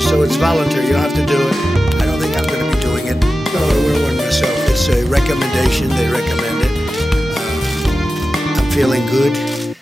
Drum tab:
HH |----------------|x-x-x-xxx-x-xxx-|x-x-x-x-x-x-xxx-|x-x-x-xxx-x-xxx-|
SD |------------o---|----r-------r---|----r-------r---|----r-------r---|
T2 |--------------o-|----------------|----------------|----------------|
FT |---------------o|----------------|----------------|----------------|
BD |----------------|o-----o---o---o-|------o-o-o---o-|------o---o-----|

HH |x-x-x-xx--------|
SD |----r-----------|
T2 |----------------|
FT |----------------|
BD |o-----o---------|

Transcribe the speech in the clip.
So it's voluntary. You don't have to do it. I don't think I'm going to be doing it. Don't want to wear one myself. It's a recommendation. They recommend it. Uh, I'm feeling good.